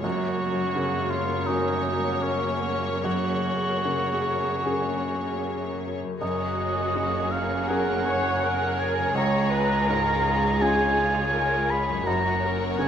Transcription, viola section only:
0.03 F#3 A#3
3.04 G#4
6.21 F#4
7.69 A#4
8.07 C#5
8.43 A#4
9.16 C#5
9.52 B4
9.89 A#4
10.26 G#4
11.34 A#4
11.70 G#4
12.07 F#4
12.42 A#4
12.78 B3

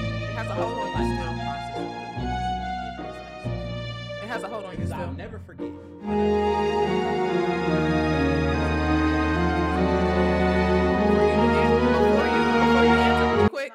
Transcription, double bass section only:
Already playing: A1
0.97 A#1
2.18 B1
3.45 A#1
4.75 F1
6.04 D#2
10.99 D#2
13.36 F#2

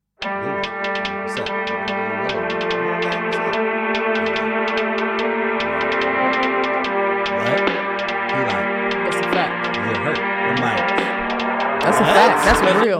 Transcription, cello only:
0.22 G3
0.63 G3
1.46 G3
1.88 G3
2.29 F3
3.53 A3
3.95 A3
4.77 A3
5.19 A#3
5.60 C4
6.84 G3
7.26 G3
8.09 G3
8.50 G3
8.91 F3
10.15 G3
10.57 G3
11.39 G3
11.81 D3
12.22 D3

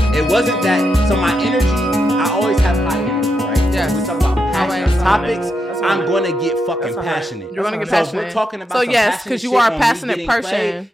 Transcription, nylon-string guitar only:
Already playing: G#3
0.14 B3
0.30 B3
0.46 B3
0.63 F#3
0.95 G#3
1.12 B3
1.28 B3
1.44 B3
1.60 F#3
1.93 G#3
2.09 B3
2.25 B3
2.42 B3
2.58 F#3
2.90 G#3
3.07 B3
3.23 B3
3.39 B3
3.55 F#3
3.88 G#3
4.04 B3
4.20 F#4
4.37 G#4
4.53 F#3
4.86 F3

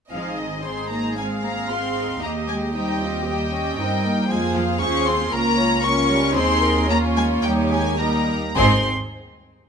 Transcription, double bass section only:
0.11 G#1
2.22 D#2
3.79 G2
4.29 F2
4.81 D#2
5.33 C#2
6.37 D#2
7.44 D#2
8.57 G#1

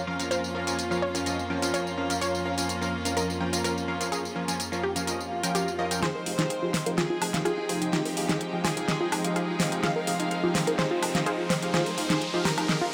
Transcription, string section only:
Already playing: F2 F3 A#3 C#4 F4
6.02 F3 G#3 C4 D#4 G5

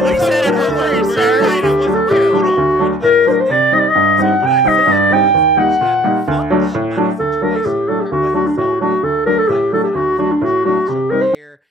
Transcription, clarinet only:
0.00 C5
0.47 A#4
0.70 A4
1.02 G4
1.17 A4
1.48 F#4
1.63 G4
1.95 A4
2.10 G4
2.43 F#4
3.04 A#4
3.28 A#4 C5
3.41 C5
3.51 D5
3.74 D#5
3.79 D5
3.89 D#5
4.22 F#5
4.46 G5
4.68 D#5
4.92 D5
5.14 G5
5.58 F#5
7.19 A4
7.43 A#4
7.55 A4
7.65 G4
7.89 A4
8.01 G4
8.12 F#4
8.35 F#4
8.47 D4
8.57 F#4
8.81 F#4
9.04 A4
9.26 A#4
9.38 A4
9.48 G4
9.73 A4
9.83 G4
9.95 F#4
10.19 F#4
10.32 D4
10.44 F#4
10.66 F#4
10.88 G4
11.10 A#4
11.22 C5

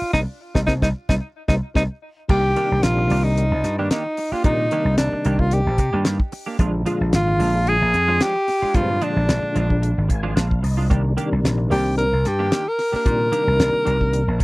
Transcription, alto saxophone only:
Already playing: F4
0.13 D#4
0.55 D#4
0.67 D#4
0.82 D#4
1.09 D#4
1.48 D#4
1.76 D#4
2.30 G4
2.83 F4
3.24 D#4
3.79 D4
3.91 D#4
4.33 F4
4.45 D#4
4.98 D4
5.40 F4
5.53 G4
7.16 F4
7.69 G#4
8.22 G4
8.76 F4
9.03 D4
11.72 G4
11.98 A#4
12.27 G4
12.69 A#4
12.96 A#4

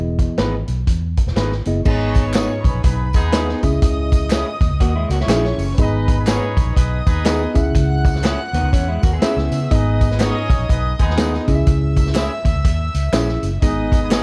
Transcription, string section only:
1.85 C#5 C#6
2.64 B4 B5
3.62 D#5 D#6
5.10 C#5 C#6
5.78 B4 B5
6.76 D#5 D#6
7.54 F#5 F#6
9.22 E5 E6
9.72 D#5 D#6
11.47 E5 E6
13.62 D#5 D#6

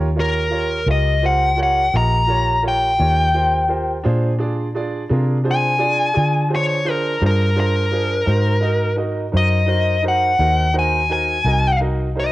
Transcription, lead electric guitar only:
0.20 A#4
0.91 D#5
1.26 F#5
1.63 F#5
1.97 A#5
2.68 G5
5.51 G#5
6.56 C#5
6.90 A#4
7.26 A#4
7.60 A#4
9.37 D#5
10.08 F#5
10.79 G#5
11.12 G#5
12.20 D#5

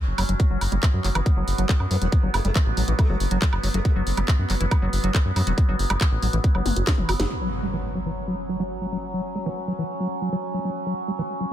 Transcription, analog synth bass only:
0.07 F#1
0.18 F#1
0.29 F#1
0.50 F#1
0.61 F#1
0.72 F#1
0.94 F#2
1.04 F#1
1.15 F#1
1.37 F#1
1.48 F#1
1.58 F#1
1.80 F#2
1.91 F#2
2.02 E1
2.23 G1
2.34 F#1
2.45 F#1
2.66 A1
2.77 A1
2.88 A1
3.09 F#1
3.20 F#1
3.31 F#1
3.53 F#1
3.63 F#1
3.74 F#1
3.96 F#1
4.07 F#1
4.17 F#1
4.39 F#2
4.50 F#1
4.61 F#1
4.82 F#1
4.93 F#1
5.04 F#1
5.25 F#2
5.36 F#2
5.47 E1
5.68 G1
5.79 F#1
5.90 F#1
6.12 A1
6.22 A1
6.33 A1
6.55 F#1
6.66 F#1
6.76 F#1
6.98 F#1
7.09 F#1
7.20 F#1

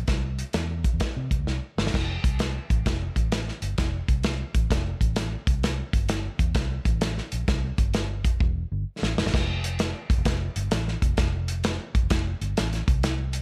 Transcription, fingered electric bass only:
0.08 C2
0.54 E2
0.93 E2
1.17 C3
1.31 C2
1.39 D2
1.47 C2
1.78 G1
1.94 F1
2.24 C2
2.70 A1
2.86 F1
3.16 A1
3.62 G1
3.78 F1
4.09 C2
4.54 A1
4.71 F1
5.01 A1
5.47 C2
5.93 G1
6.39 E2
6.55 C2
6.85 A1
7.33 A#1
7.48 C2
7.78 G1
8.24 F1
8.41 E1
8.72 G1
9.02 A1
9.18 F1
9.26 G1
9.34 F1
10.10 G1
10.18 F1
10.25 F1
10.56 G1
10.72 A1
11.02 F1
11.18 F1
11.94 G1
12.03 F1
12.11 F1
12.41 G1
12.59 A1
12.88 C2

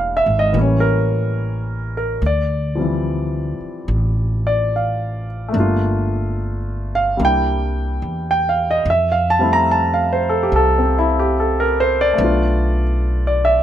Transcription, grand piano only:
Already playing: E3 G3 A#3 D4 F5
0.17 E5
0.39 D#5
0.52 E3 G3 A#3
0.58 C#4 C#5
0.80 A#4
1.97 A#4
2.26 D5
2.75 F3 G3 C4
2.81 E3
4.47 D5
4.76 F5
5.48 A3 A#3
5.55 D4
5.60 F4
6.95 F5
7.17 G3 A#3 D4
7.22 E4 G5
8.31 G5
8.49 F5
8.71 D#5
8.90 E5
9.12 F5
9.30 A5
9.39 G3 A3 C4 E4
9.53 A#5
9.71 A5
9.94 F5
10.13 C5
10.29 A4
10.43 G4
10.56 A4
10.78 C4
10.99 E4
11.19 G4
11.40 A4
11.60 A#4
11.80 C5
12.01 D5
12.13 A3 B3
12.21 D4 F4
13.27 D5
13.45 E5

